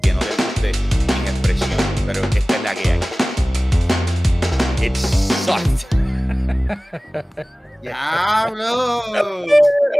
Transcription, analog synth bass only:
\new Staff \with { instrumentName = "Analog synth bass" } { \clef bass \time 4/4 \key f \lydian \tempo 4 = 171 c,8 r4 g,,4 c,4.~ | c,8. g,,8. g,,4 r4. | f,8 r4 c,4 f,4.~ | f,8. c,8. c,4 g,4~ g,16 f,16 |
c,16 r8 c,2~ c,16 r4 | r1 | }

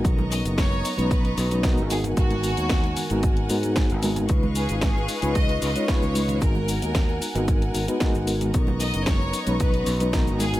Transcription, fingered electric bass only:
\new Staff \with { instrumentName = "Fingered electric bass" } { \clef bass \time 4/4 \key b \lydian \tempo 4 = 113 b,,8. fis,,8. r16 b,,8. b,,8. gis,,8. | gis,,8. dis,8. r16 gis,,8. gis,8. gis,,8. | cis,8. gis,,8. r16 cis,8. cis,16 r8 cis,8. | gis,,8. dis,8. r16 gis,,8. gis,,16 r8 gis,,8. |
b,,8. fis,,8. r16 b,,8. b,,8. gis,,8. | }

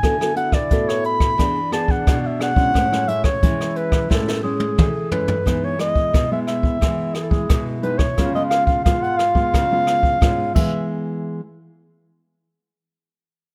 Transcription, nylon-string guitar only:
\new Staff \with { instrumentName = "Nylon-string guitar" } { \time 4/4 \key a \major \tempo 4 = 88 << { <b fis' a'>16 <b fis' a'>16 <b fis' a'>16 r16 <b fis' a'>4 <b d' gis'>16 r16 <b d' gis'>8. r16 <b d' gis'>16 <gis cis' e'>16~ | <gis cis' e'>16 <gis cis' e'>16 <gis cis' e'>16 r16 <gis cis' e'>4 <gis cis' e'>8 <gis cis' e'>8. r16 <gis cis' e'>16 r16 | \key e \major <gis b dis'>8 <gis b>8. <gis b>8. <gis b>8 r16 <gis b>8. <gis b dis'>16 r16 | <gis b eis'>16 <gis b eis'>8. <gis b eis'>8 r16 <gis b eis'>8 <gis b eis'>8. <gis b eis'>8 <e gis b>8 |
r1 | } \\ { d4 a,4 e4 b,4 | a,4 e4 a,4 e4 | e4 b,4 e4 b,4 | cis4 gis,4 cis4 gis,8 r8 |
r1 | } >> }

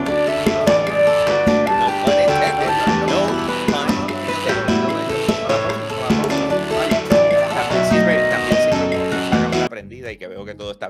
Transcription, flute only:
\new Staff \with { instrumentName = "Flute" } { \time 4/4 \key d \major \tempo 4 = 149 d''8 e''8 e''8 d''2~ d''8 | a''8 g''4 g''4 a''4 r8 | r1 | r1 |
d''8 e''8 e''8 d''4 fis''8 e''8 ees''8~ | ees''4. r2 r8 | }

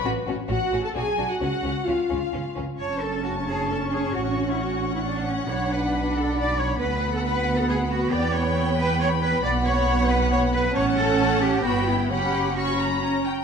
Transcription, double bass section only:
\new Staff \with { instrumentName = "Double bass section" } { \clef bass \time 3/4 \key fis \minor \tempo 4 = 134 a,,8 a,,8 a,,8 a,,8 b,,8 b,,8 | cis,8 cis,8 cis,8 cis,8 cis,8 cis,8 | fis,,2. | a,,2. |
b,,2. | d,2. | \key fis \phrygian e,2. | b,,2. |
a,,2 g,,4 | fis,,2~ fis,,8 r8 | }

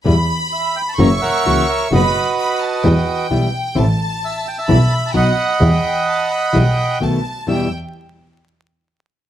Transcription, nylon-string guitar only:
\new Staff \with { instrumentName = "Nylon-string guitar" } { \clef bass \time 4/4 \key e \minor \tempo 4 = 130 <b, e g b e'>8 r4. <cis e ais cis' fis'>8 r8 <cis e ais cis' fis'>8 r8 | <b, fis b dis' fis'>8 r4. <b, e g b e'>8 r8 <b, e g b e'>8 r8 | <e b c' e'>8 r4. <b, e g b e'>8 r8 <b, fis b dis' fis'>8 r8 | <b, e g b e'>8 r4. <b, e g b e'>8 r8 <b, dis a b fis'>8 r8 |
<e, b, e g b e'>8 r2. r8 | }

